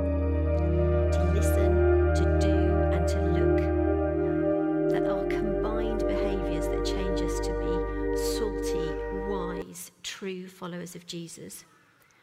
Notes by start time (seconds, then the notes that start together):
Already playing: D#2 D#3 D#4 A#4 D5
0.00 F4
0.77 G4
4.56 G1 D4
5.36 A#4